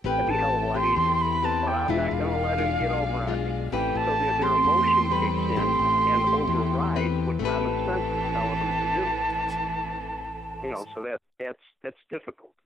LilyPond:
<<
  \new Staff \with { instrumentName = "Flute" } { \time 4/4 \key a \minor \tempo 4 = 131 g''8 a''4 c'''4 b''8 a''8 g''8 | e''8 f''2. r8 | g''8 a''4 c'''4. b''8 b''8 | c'''2. r4 |
a''1~ | a''1 | }
  \new Staff \with { instrumentName = "String section" } { \time 4/4 \key a \minor <c' g' a' g''>1 | <gis' d'' f''>1 | <c' g' a' g''>1~ | <c' g' a' g''>1 |
<c' a' b' g''>1~ | <c' a' b' g''>1 | }
  \new Staff \with { instrumentName = "Nylon-string guitar" } { \time 4/4 \key a \minor << { <c' g' b'>4. <c' g'>4. <c' g' b'>8 r8 | <gis d' f'>4 r8 <gis d' f'>4. <gis d' f'>4 | <c' g' b'>4. <c' g'>4. <c' g' b'>4 | <c' g'>4. <c' g'>4. <c' g' b'>8 r8 |
<a c' g' b'>1~ | <a c' g' b'>1 | } \\ { a2 e2 | e2 b,2 | a2 e2 | a2 e2 |
r1 | r1 | } >> }
  \new Staff \with { instrumentName = "Cello" } { \clef bass \time 4/4 \key a \minor r1 | r1 | e8 e4 a4. g8 g8 | a2. r4 |
e1~ | e1 | }
  \new Staff \with { instrumentName = "Fingered electric bass" } { \clef bass \time 4/4 \key a \minor a,,8 a,,4. e,2 | e,,8 e,,4. b,,2 | a,,8 a,,4. e,2 | a,,8 a,,4. e,2 |
a,,1~ | a,,1 | }
>>